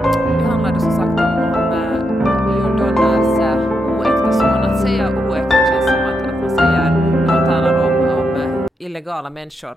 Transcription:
0.00 A1
0.04 C5 C6
0.25 E2
0.44 A3
0.64 C4
0.82 E4
1.01 A4
1.18 E4 F5 F6
1.38 C4
1.54 A4 E5 E6
1.73 E4
1.91 C4
2.09 A3
2.20 C2
2.25 D5 D6
2.45 C3
2.64 A3
2.81 C4
2.97 E4 C5 C6
3.17 A4
3.36 E4
3.53 C4
3.70 A4
3.88 E4
4.05 C4 D5 D6
4.24 A3
4.40 C2 E5 E6
4.62 G2
4.80 G3
4.99 C4
5.16 G4
5.36 C4
5.51 C5 A5 A6
5.72 G4
5.87 C4 G5 G6
6.07 G4
6.24 C4
6.42 G3
6.58 E2 F5 F6
6.78 E3
6.95 G3
7.13 C4
7.29 G4 E5 E6
7.48 C4
7.65 C5
7.84 G4
7.99 C4
8.17 G4
8.35 C4
8.53 G3

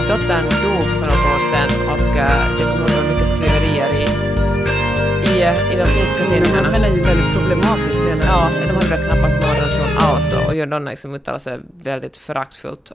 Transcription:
Already playing: A#1 D3 F3 A#3 D4 F4 A#4
0.20 A#1 D4, closed hi-hat
0.49 D2 F3 A#3 D4 F4 A#4, snare, closed hi-hat
0.53 A#4
0.79 G#1 D4, closed hi-hat
1.08 A#1 A#2 D3 F3 A#3 D4 A#4, kick, closed hi-hat
1.13 C5
1.37 A#3 D4 F4 A#4, closed hi-hat
1.41 F3
1.54 A#1
1.69 A#1 D4, snare, closed hi-hat
1.98 A#1 A#4, kick, closed hi-hat
2.26 A#1 F3 A#3 D4 F4, kick, closed hi-hat
2.30 A#4
2.57 A#1 D4, closed hi-hat
2.85 D2 F3 A#3 D4 F4 A#4, snare, closed hi-hat
2.92 D5
3.17 F1 D4, kick, closed hi-hat
3.43 G2 G3 G4 D#5
3.47 G1 D3 G3 A#3 D4 A#4 D5, kick, closed hi-hat
3.76 G3 A#3 D4 A#4, closed hi-hat
3.92 G1
4.07 G1 A#3, snare, closed hi-hat
4.37 G1 A#4, kick, closed hi-hat
4.65 G1 G3 A#3 D4 A#4 C5, closed hi-hat
4.96 G1 A#3, closed hi-hat
5.24 A#1 G3 A#3 D4 A#4 D5, snare, closed hi-hat
5.55 G1 A#3, closed hi-hat
5.83 G#1 G#2 C3 D#3 G#3 C4 D#4 G#4 C5, kick, closed hi-hat
5.88 D#4 G#4
6.15 D#4, closed hi-hat
6.30 G#1
6.44 G#1 C4, snare, closed hi-hat
6.74 G#1 G#4, kick, closed hi-hat
7.03 G#1 G#3 C4 D#4 G#4 A#4, kick, closed hi-hat
7.33 G#1 C4, closed hi-hat
7.62 C2 G#3 C4 D#4, snare, closed hi-hat
7.66 G#4
7.93 A#1 C4, closed hi-hat
8.21 C2 C3 D#3 G3 D#4 C5 D5, kick, closed hi-hat, crash
8.52 D4, closed hi-hat
8.66 C2
8.81 C2 G3, snare, closed hi-hat
9.11 C2 D#4, kick, closed hi-hat
9.41 C2 D4 A#4, closed hi-hat
9.71 C2 G3, closed hi-hat
9.90 G#4
10.00 D#2 D4 D5, snare, closed hi-hat
10.30 A#1 G3, closed hi-hat

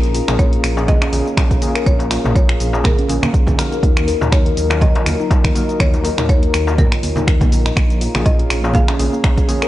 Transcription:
Already playing: A#1 A#3 C#4 F4 G#4 C#5 F5 A#5
0.03 closed hi-hat, cabasa
0.14 F4, open hi-hat, cabasa
0.28 A#1 A#3 C#4 F4 G#4, finger snap, mid tom, darbuka ka, cabasa
0.39 C#5, kick, closed hi-hat, cabasa
0.52 F4, closed hi-hat
0.63 A#1 F3, finger snap, open hi-hat, cabasa
0.77 A#3 C#4 F4 G#4, darbuka ka, darbuka tek, cabasa
0.88 G#4 D#5, kick, closed hi-hat, high conga, low conga, cabasa
1.01 C#4, finger snap, closed hi-hat, darbuka tek
1.12 A#1 A#3 C#4 F4 G#4, open hi-hat, high conga, cabasa
1.26 A#3, cabasa
1.37 F3, finger snap, kick, closed hi-hat, darbuka tek, low conga, cabasa
1.51 A#1, kick, closed hi-hat, cabasa
1.61 F3 A#3 C#4 F4 G#4, open hi-hat, high conga, cabasa
1.75 A#4, finger snap, closed hi-hat, cabasa
1.86 A#1 A#3 C#5, kick, closed hi-hat, high conga, cabasa
1.99 closed hi-hat, darbuka ka, cabasa
2.11 F4, finger snap, open hi-hat, darbuka tek, cabasa
2.24 A#1 A#3 C#4 F4 G#4, mid tom, darbuka ka, cabasa
2.36 C#5, kick, closed hi-hat, cabasa
2.49 F4, finger snap, closed hi-hat
2.60 A#1 F3, open hi-hat, cabasa
2.73 A#3 C#4 F4 G#4, darbuka ka, darbuka tek, cabasa
2.84 G#4 A#4, finger snap, kick, closed hi-hat, mid tom, high conga, cabasa
2.98 C#4, closed hi-hat
3.09 A#1 A#3 C#4 F4 G#4, open hi-hat, high conga, cabasa
3.23 A#3, finger snap, darbuka ka, high conga, low conga, cabasa
3.34 F3, kick, closed hi-hat, cabasa
3.47 A#1, kick, closed hi-hat, high conga, cabasa
3.58 F3 A#3 D#4 F#4 A#4, finger snap, open hi-hat, high conga, cabasa
3.72 A#4, closed hi-hat, cabasa
3.83 D#2 F#3 D#4 A#4 D#5 A#5, kick, closed hi-hat, high conga, cabasa
3.97 finger snap, closed hi-hat, cabasa
4.08 A#4, open hi-hat, cabasa
4.21 D#2 A#3 D#4 F#4 A#4, mid tom, darbuka ka, cabasa
4.32 C#5, finger snap, kick, closed hi-hat, cabasa
4.46 A#4, closed hi-hat
4.57 D#2 A#3, open hi-hat, cabasa
4.70 A#3 D#4 F#4 A#4, finger snap, darbuka ka, darbuka tek, cabasa
4.81 C#5 D#5, kick, closed hi-hat, high conga, low conga, cabasa
4.95 F4, closed hi-hat, darbuka tek
5.06 D#2 A#3 D#4 F#4 A#4, finger snap, open hi-hat, high conga, cabasa
5.20 D#4, cabasa
5.31 A#3, kick, closed hi-hat, darbuka tek, low conga, cabasa
5.44 D#2, finger snap, kick, closed hi-hat, cabasa
5.55 A#3 D#4 F#4 A#4, open hi-hat, high conga, cabasa
5.69 D#5, closed hi-hat, cabasa
5.80 D#2 C#5, finger snap, kick, closed hi-hat, high conga, cabasa
5.94 closed hi-hat, darbuka ka, cabasa
6.04 A#4, open hi-hat, darbuka tek, cabasa
6.18 D#2 A#3 D#4 F#4 A#4, finger snap, closed hi-hat, mid tom, darbuka ka, cabasa
6.29 C#5, kick, closed hi-hat, cabasa
6.43 A#4, closed hi-hat
6.54 D#2 A#3, finger snap, open hi-hat, cabasa
6.67 A#3 D#4 F#4 A#4, darbuka ka, darbuka tek, cabasa
6.78 A#4 C#5, kick, closed hi-hat, mid tom, high conga, cabasa
6.92 F4, finger snap, closed hi-hat, cabasa
7.03 D#2, open hi-hat, high conga, cabasa
7.16 D#4, closed hi-hat, darbuka ka, high conga, low conga, cabasa
7.27 A#3, finger snap, kick, closed hi-hat, cabasa
7.41 A#1, kick, closed hi-hat, high conga, cabasa
7.52 A#3, open hi-hat, high conga, cabasa
7.66 D#5, finger snap, closed hi-hat, cabasa
7.76 A#1 A#3 G#4 C#5 F5 A#5, finger snap, kick, closed hi-hat, high conga, cabasa
7.90 closed hi-hat, cabasa
8.01 F4, open hi-hat, cabasa
8.15 A#1 A#3 C#4 F4 G#4, finger snap, mid tom, darbuka ka, cabasa
8.26 D#5, kick, closed hi-hat, cabasa
8.39 F4, closed hi-hat
8.50 A#1 F3, finger snap, open hi-hat, cabasa
8.64 A#3 C#4 F4 G#4, darbuka ka, darbuka tek, cabasa
8.74 G#4 F5, kick, closed hi-hat, high conga, low conga, cabasa
8.88 C#4, finger snap, closed hi-hat, darbuka tek
8.99 A#1 A#3 C#4 F4 G#4, open hi-hat, high conga, cabasa
9.13 A#3, cabasa
9.24 F3, finger snap, kick, closed hi-hat, darbuka tek, low conga, cabasa
9.38 A#1, kick, closed hi-hat, cabasa
9.48 F3 A#3 C#4 F4 G#4, open hi-hat, high conga, cabasa
9.62 A#4, finger snap, closed hi-hat, cabasa

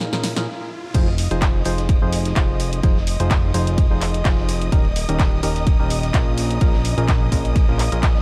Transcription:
Already playing: C#4 G#4 D#5 F5 A#5 D#6, riser
0.00 snare, closed hi-hat
0.13 A#2 C#4 F4 G#4 A#4, snare
0.24 snare, open hi-hat
0.36 A#2 C#4 F4 G#4 A#4, snare, closed hi-hat
0.94 F1 F3 D#4 F4 G#4 C5 D#5 D#6, kick, closed hi-hat, ride, crash
1.08 ride
1.18 open hi-hat, ride
1.31 F1 F3 D#4 F4 G#4 C5, closed hi-hat
1.42 kick, snare, clap, closed hi-hat, ride
1.64 F1 F3 D#4 F4 G#4 C5, open hi-hat, ride
1.78 snare, closed hi-hat
1.89 kick, closed hi-hat, ride
2.02 F1 F3 D#4 F4 G#4 C5
2.06 C6
2.13 open hi-hat, ride
2.25 snare, closed hi-hat
2.36 F1 F3 D#4 F4 G#4 C5, kick, snare, clap, closed hi-hat, ride
2.60 open hi-hat, ride
2.73 closed hi-hat
2.83 F1 F3 D#4 F4 G#4 C5, kick, closed hi-hat, ride
2.97 snare
3.07 open hi-hat, ride
3.20 F1 F3 D#4 F4 G#4 C5, closed hi-hat
3.30 kick, snare, clap, closed hi-hat, ride
3.54 F1 F3 D#4 F4 G#4 C5, open hi-hat, ride
3.67 closed hi-hat, ride
3.78 kick, closed hi-hat, ride
3.91 F1 F3 D#4 F4 G#4 C5
4.01 clap, open hi-hat, ride
4.14 closed hi-hat
4.25 F1 F3 D#4 F4 G#4 C5, kick, snare, clap, closed hi-hat, ride
4.38 snare
4.49 open hi-hat, ride
4.62 closed hi-hat
4.72 D#1 D#3 C#4 D#4 G4 A#4, kick, closed hi-hat, ride
4.80 G4
4.85 ride
4.96 D#5, open hi-hat, ride
5.09 D#1 D#3 C#4 D#4 G4 A#4 A#5, closed hi-hat
5.19 kick, snare, clap, closed hi-hat, ride
5.43 D#1 D#3 C#4 D#4 G4 A#4, open hi-hat, ride
5.56 snare, closed hi-hat
5.66 kick, closed hi-hat, ride
5.79 D#1 D#3 C#4 D#4 G4 A#4
5.90 open hi-hat, ride
6.03 snare, closed hi-hat
6.14 A#1 A#2 C#4 F4 G#4 A#4, kick, snare, clap, closed hi-hat, ride
6.37 open hi-hat, ride
6.48 F5, closed hi-hat
6.61 A#1 A#2 C#4 F4 G#4 A#4, kick, closed hi-hat, ride
6.74 G#4, snare
6.84 open hi-hat, ride
6.98 A#1 A#2 C#4 F4 G#4 A#4, closed hi-hat
7.08 kick, snare, clap, closed hi-hat, ride
7.32 A#1 A#2 C#4 F4 G#4 A#4, kick, open hi-hat, ride
7.45 closed hi-hat, ride
7.56 kick, closed hi-hat, ride
7.68 A#1 A#2 C#4 F4 G#4 A#4
7.79 clap, open hi-hat, ride
7.92 A#1 A#2 C#4 F4 G#4 A#4, closed hi-hat
8.03 kick, snare, clap, closed hi-hat, ride
8.16 snare

